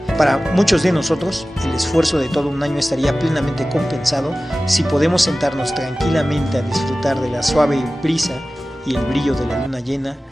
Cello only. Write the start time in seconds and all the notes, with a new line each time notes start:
0.08 A2
0.46 A2
1.56 E2
3.04 B2
3.42 B2
4.52 F#2
6.01 G2
6.37 G2
7.48 D3
8.96 D2
9.33 D2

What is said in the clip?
Para muchos de nosotros, el esfuerzo de todo un año estaría plenamente compensado si podemos sentarnos tranquilamente a disfrutar de la suave brisa y el brillo de la luna llena